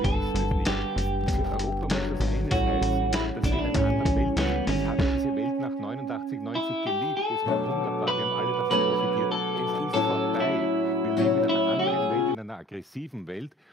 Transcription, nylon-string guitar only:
\new Staff \with { instrumentName = "Nylon-string guitar" } { \time 4/4 \key b \minor \tempo 4 = 97 <d b d'>2 <d b d'>4 <d fis b d'>4 | <a, e g cis' e'>2 <e g cis' e'>4 <e g cis' e'>4 | r1 | <b, fis a d'>2 <b, fis a d'>2 |
<a, fis cis' e'>2 <a, fis cis' e'>4. <cis gis b eis'>8 | }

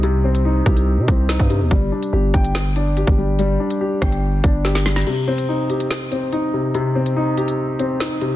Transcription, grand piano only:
\new Staff \with { instrumentName = "Grand piano" } { \time 4/4 \key c \minor \tempo 4 = 143 <c c' ees'>8 c'8 ees'8 g'4 c'8 ees'8 c8 | g8 d'8 g'8 g''4 d'8 g'8 g8 | g8 d'8 g'8 g''4 d'8 g'8 g8 | c8 c'8 ees'8 g'4 c'8 ees'8 c8 |
c8 c'8 ees'8 g'4 c'4 c8 | }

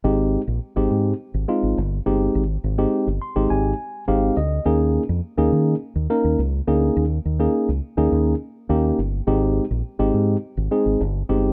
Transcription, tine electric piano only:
\new Staff \with { instrumentName = "Tine electric piano" } { \time 4/4 \key aes \major \tempo 4 = 104 << { r1 | r4. c'''8 aes''4 f''8 ees''8 | r1 | r1 |
r1 | } \\ { <aes c' ees' g'>8. r8 <aes c' ees' g'>8. r8 <aes c' ees' f'>8 r8 <aes c' ees' g'>8~ | <aes c' ees' g'>16 r8 <aes c' ees' g'>8 r8 <aes c' ees' g'>8. r8 <aes c' ees' g'>8 r8 | <bes des' ees' aes'>8. r8 <bes des' ees' aes'>8. r8 <bes des' ees' bes'>8 r8 <bes des' ees' aes'>8~ | <bes des' ees' aes'>16 r8 <bes des' ees' aes'>8 r8 <bes des' ees' aes'>8. r8 <bes des' ees' g'>8 r8 |
<aes c' ees' g'>8. r8 <aes c' ees' g'>8. r8 <aes c' ees' aes'>8 r8 <aes c' ees' g'>8 | } >> }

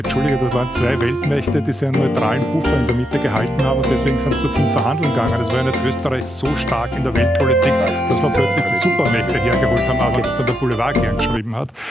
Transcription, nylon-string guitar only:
\new Staff \with { instrumentName = "Nylon-string guitar" } { \time 4/4 \key f \major \tempo 4 = 127 <c a c' f'>4. <e a c' f'>8 r8 <e a c' f'>8 <a c' f'>4 | <d f bes d' g'>4. <f bes d' g'>8 r8 <f bes d' g'>8 <f bes d' g'>4 | <c e bes c' e'>4. <e bes c' e'>8 r8 <e bes c' e'>8 <e bes c' e'>4 | <c a c' f'>4. <e a c' f'>8 r8 <e a c' f'>8 <a c' f'>4 |
<c f a c' f'>4 <f a c' f'>4 r4 <g b f'>8 <b f'>8 | <c e g c' e'>4 <e g c' e'>4 r4 <f bes d' f'>8 <bes d' f'>8 | }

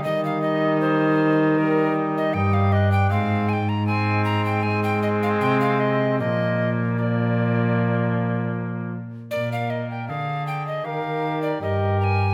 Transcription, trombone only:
\new Staff \with { instrumentName = "Trombone" } { \clef bass \time 4/4 \key bes \mixolydian \tempo 4 = 78 g2 g4 g4 | aes8 r8 aes4 aes2 | f4 f2~ f8 r8 | r2 bes'4 g'4 | }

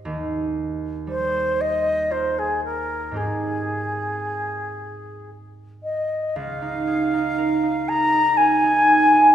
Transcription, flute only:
\new Staff \with { instrumentName = "Flute" } { \time 3/4 \key aes \major \tempo 4 = 58 r4 c''8 ees''8 c''16 aes'16 bes'8 | aes'2 r8 ees''8 | \key des \major f''4. bes''8 aes''4 | }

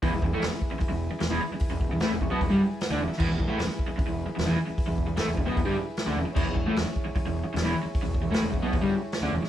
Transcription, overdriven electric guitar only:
\new Staff \with { instrumentName = "Overdriven electric guitar" } { \clef bass \time 4/4 \key e \mixolydian \tempo 4 = 152 <e, e>16 e,16 e,16 <a, a>16 e,16 r4 e,8 r16 e,16 <e, e>16 r8 | r16 e,8 e,16 <a, a>16 e,16 e,16 <b, b>16 e,16 <g, g>16 r8. <d d'>16 e,16 r16 | <e, e>16 e,16 e,16 <a, a>16 e,16 r4 e,8 r16 e,16 <e, e>16 r8 | r16 e,8 e,16 <a, a>16 e,16 e,16 <b, b>16 e,16 <g, g>16 r8. <d d'>16 e,16 r16 |
<e, e>16 e,16 e,16 <a, a>16 e,16 r4 e,8 r16 e,16 <e, e>16 r8 | r16 e,8 e,16 <a, a>16 e,16 e,16 <b, b>16 e,16 <g, g>16 r8. <d d'>16 e,16 r16 | }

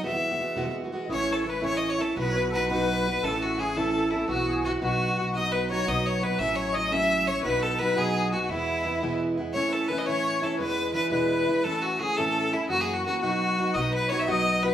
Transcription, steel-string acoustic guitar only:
\new Staff \with { instrumentName = "Steel-string acoustic guitar" } { \time 6/8 \key a \lydian \tempo 4. = 114 <e, b, e gis b fis'>16 <e gis b fis'>8 <e gis b fis'>16 <e gis b fis'>8 <e, b, e gis b fis'>16 <e gis b fis'>8 <e gis b fis'>16 <e gis b fis'>8 | <a, e a cis' e'>4 <e a cis' e'>8 <a, e a cis' e'>4 <a cis' e'>8 | <b, fis b dis' fis'>4 <fis b dis' fis'>8 <b, fis b dis' fis'>4 <b dis' fis'>8 | <a, e a cis' e'>4 <e a cis' e'>8 <a, e a cis' e'>4 <a cis' e'>8 |
<b, e b e' fis'>4 <e b e' fis'>8 <b, fis b dis' fis'>4 <b dis' fis'>8 | <b, fis b dis' fis'>4 <fis b dis' fis'>8 <b, fis b dis' fis'>4 <b dis' fis'>8 | <a, fis a cis' e'>4 <fis a cis' e'>8 <a, fis a cis' e'>4 <a cis' e'>8 | <b, fis b dis' fis'>4 <fis b dis' fis'>8 <b, fis b dis' fis'>4 <b dis' fis'>8 |
<e, b, e gis b e'>4 <e gis b e'>8 <e, b, e gis b e'>4 <e gis b e'>8 | <a, e a cis' e'>4 <e a cis' e'>8 <a, e a cis' e'>4 <a cis' e'>8 | <e, b, e gis d' e'>4 <e gis d' e'>8 <e, b, e gis d' e'>4 <e gis d' e'>8 | <a, e a cis' e'>4 <e a cis' e'>8 <a, e a cis' e'>4 <a cis' e'>8 |
<fis, cis e ais cis' fis'>4 <e ais cis' fis'>8 <b, fis b dis' fis'>4 <b dis' fis'>8 | <b, fis b dis' fis'>4 <fis b dis' fis'>8 <b, fis b dis' fis'>4 <b dis' fis'>8 | }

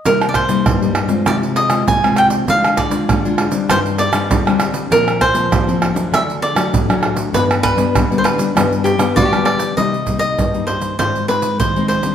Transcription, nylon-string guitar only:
\new Staff \with { instrumentName = "Nylon-string guitar" } { \time 4/4 \key g \phrygian \tempo 4 = 99 << { <g bes ees'>8 r16 <g bes ees'>8 <g bes ees'>8 <aes c' f'>4 <aes c' f'>8 <aes c' f'>8. | <aes d' f'>8 r16 <aes d' f'>8 <aes d' f'>8 <g c' d'>4 <g c' d'>8 <g c' d'>8. | <f bes c'>8 r16 <f bes c'>8 <f bes c'>8 <fis a d'>4 <fis a d'>8 <fis a d'>8. | <g b d'>8. <g b d'>8 <g b d'>8 <g b d'>16 <g b d'>8. <g b d'>8 <g b d'>8. |
\key c \minor <g bes ees'>16 r16 <g bes ees'>8. <g bes ees'>8. <aes c' ees'>16 r16 <aes c' ees'>8. <aes c' ees'>8 <g c' d'>16 | } \\ { c4 g,4 c4 c4 | d4 d4 g,4 d4 | bes,4 f,4 d4 a,4 | g,4 d4 g,4 d4 |
c4 g,4 aes,4 ees4 | } >> }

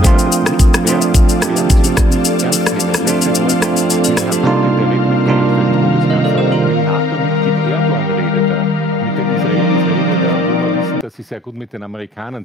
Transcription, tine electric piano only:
\new Staff \with { instrumentName = "Tine electric piano" } { \time 4/4 \key d \phrygian \tempo 4 = 109 << { r1 | r2. <c'' f''>16 <a' d''>16 <g' c''>16 <d' a'>16~ | <d' a'>16 r2 r8. <bes' ees''>16 <a' d''>16 <g' c''>16 <f' bes'>16~ | <f' bes'>16 r2. r8. |
r1 | } \\ { <f a c' d' f'>4 r8 <f a c' d' f'>4 <f a c' d' g'>4. | r4. <f a c' d' f'>4 <f a c' d' f'>4 r8 | <c g bes d' ees' f'>4 r8 <c g bes d' ees' f'>4 r4. | r1 |
r1 | } >> }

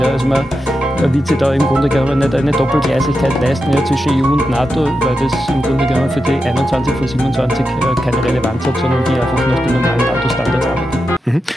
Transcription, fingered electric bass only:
\new Staff \with { instrumentName = "Fingered electric bass" } { \clef bass \time 4/4 \key c \phrygian \tempo 4 = 193 bes,,4. c,4. f,4~ | f,4. c,4. bes,,4~ | bes,,4. c,4. f,4~ | f,4. c,4. bes,,4~ |
bes,,4. c,4. f,4~ | f,4. c,4. bes,,4~ | bes,,4. c,4. f,4~ | f,4. c,4. bes,,4~ |
bes,,4. c,4. f,4 | }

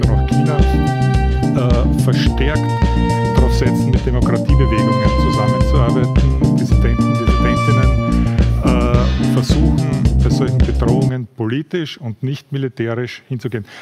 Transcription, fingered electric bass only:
\new Staff \with { instrumentName = "Fingered electric bass" } { \clef bass \time 4/4 \key c \minor \tempo 4 = 108 c,8 c8 c,8 c8 c,8 c16 c16 c,8 c8 | bes,,8 bes,8 bes,,8 bes,8 bes,,8 bes,16 bes,16 bes,,8 bes,8 | c,8 c8 c,8 c8 c,8 c16 c16 c,8 c8 | bes,,8 bes,8 bes,,8 bes,8 bes,,16 bes,16 bes,,16 bes,16 bes,,8 b,,8 |
c,8 c8 c,8 c8 c,8 c16 c16 c,8 c8 | }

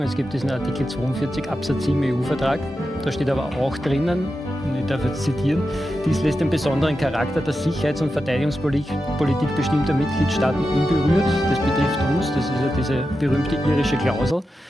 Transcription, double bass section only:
\new Staff \with { instrumentName = "Double bass section" } { \clef bass \time 6/8 \key g \major \tempo 4. = 109 g,,8 g,,8 g,,8 g,,8 g,,8 g,,8 | fis,,8 fis,,8 fis,,8 fis,,8 fis,,8 fis,,8 | e,,8 e,,8 e,,8 ees,8 ees,8 ees,8 | d,8 d,8 d,8 d,8 d,8 d,8 |
g,,8 g,,8 g,,8 g,,8 g,,8 g,,8 | fis,,8 fis,,8 fis,,8 fis,,8 fis,,8 fis,,8 | e,,8 e,,8 e,,8 fis,,8 fis,,8 fis,,8 | g,,8 g,,8 g,,8 g,,8 g,,8 g,,8 |
g,,8 g,,8 g,,8 g,,8 g,,8 g,,8 | fis,,8 fis,,8 fis,,8 fis,,8 fis,,8 fis,,8 | e,,8 e,,8 e,,8 ees,8 ees,8 ees,8 | d,8 d,8 d,8 d,8 d,8 d,8 |
g,,8 g,,8 g,,8 g,,8 g,,8 g,,8 | }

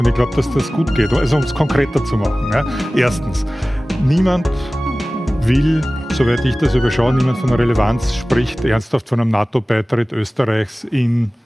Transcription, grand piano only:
\new Staff \with { instrumentName = "Grand piano" } { \time 4/4 \key bes \minor \tempo 4 = 109 <des' f' bes' des''>1 | <c' ees' aes' c''>1 | <des' f' aes' des''>2.~ <des' f' aes' des''>8 <des' f' aes' des''>8 | <des' ges' bes' des''>2 <des' f' bes' des''>2 | }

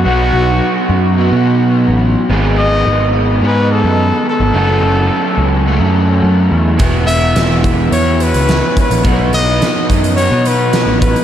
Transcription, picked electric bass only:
\new Staff \with { instrumentName = "Picked electric bass" } { \clef bass \time 4/4 \key b \mixolydian \tempo 4 = 107 b,,8 b,,8 r8 fis,8. b,4 a,,8 r16 | gis,,4 gis,,4 gis,8. fis,8 r8 gis,,16 | fis,,8 fis,,8 r8 cis,8. fis,8. fis,8 e,8 | e,,4 e,,4 e,8. cis,8 r8 ais,,16 |
b,,8 b,,8 r8 fis,8. b,4 a,,8 r16 | }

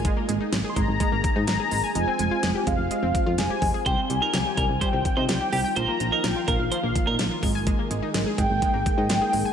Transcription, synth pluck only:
\new Staff \with { instrumentName = "Synth pluck" } { \time 4/4 \key aes \lydian \tempo 4 = 126 aes16 bes16 aes16 ees'16 aes16 aes'16 aes16 r16 aes16 bes16 r16 ees'16 aes16 aes'16 aes16 aes''16 | aes16 c'16 aes16 f'16 aes16 g'16 aes16 r16 aes16 c'16 r16 f'16 aes16 g'16 aes16 aes'16 | g16 c'16 g16 ees'16 g16 g'16 g16 r16 g16 c'16 r16 ees'16 g16 g'16 g16 g''16 | f16 bes16 f16 ees'16 f16 f'16 f16 r16 f16 bes16 r16 ees'16 f16 f'16 aes16 aes''16 |
aes16 bes16 aes16 ees'16 aes16 aes'16 aes16 r16 aes16 bes16 r16 ees'16 aes16 aes'16 aes16 aes''16 | }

